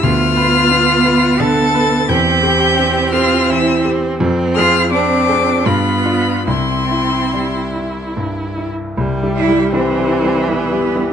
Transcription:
X:1
M:3/4
L:1/8
Q:1/4=83
K:C
V:1 name="Violin"
f'4 a'2 | g'3 f' e' z | z f' d'2 b2 | c'4 z2 |
z e c2 B2 |]
V:2 name="Cello"
F4 A2 | G3 F E z | z F D2 B,2 | C4 z2 |
z E C2 B,2 |]
V:3 name="Grand piano"
D,, B B, B D, B | E,, G C G E, G | F,, _A C A G,, [DF] | C,, E G, E G,, E |
(3C,, [G,EG] [G,EG] (3[G,EG] [G,EG] [G,EG] (3[G,EG] [G,EG] [G,EG] |]
V:4 name="Viola"
B,6 | C6 | C2 C2 F2 | E4- E z |
G,2 E,4 |]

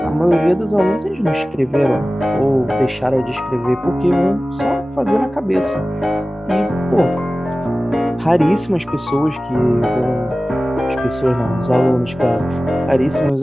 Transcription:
X:1
M:4/4
L:1/16
Q:"Swing" 1/4=126
K:Abmix
V:1 name="Grand piano"
z2 [EBd=g] z3 [EBdb] z3 [EBdg] z3 [EBde] [EBdg] | z2 [EAcg] z3 [EAcg] z3 [fb]2 [be']2 [gc']2- | [gc']2 [DAcf] z3 [DAcf] z3 [DAca] z3 [DAce] [DAce] | z2 [EAcg] z3 [EAcg] z3 [E=Acf] z [fc']2 [e=a]2- |
[e=a]2 [D_ABf] z3 [DAB_a] z3 [be']2 [ad']2 [fb]2- | [fb]2 [EAcg] z [cg]2 [Be]4 [=EBc=g] z [=e=d'=g']2 [b=e']2- | [b=e']2 [_EAcf] z3 [EAcf] z3 [E=Acf] z3 [EAce] [EAce] |]
V:2 name="Grand piano" clef=bass
[E,,E,]16 | [A,,,A,,]16 | [D,,D,]16 | [A,,,A,,]8 [F,,,F,,]8 |
[B,,,B,,]16 | [A,,,A,,]8 [C,,C,]8 | [F,,,F,,]8 [F,,,F,,]8 |]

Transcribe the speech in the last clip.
a maioria dos alunos eles não escreveram ou deixaram de escrever porque vão só fazer na cabeça. E, pô, raríssimas pessoas que vão. As pessoas não, os alunos, claro. Raríssimos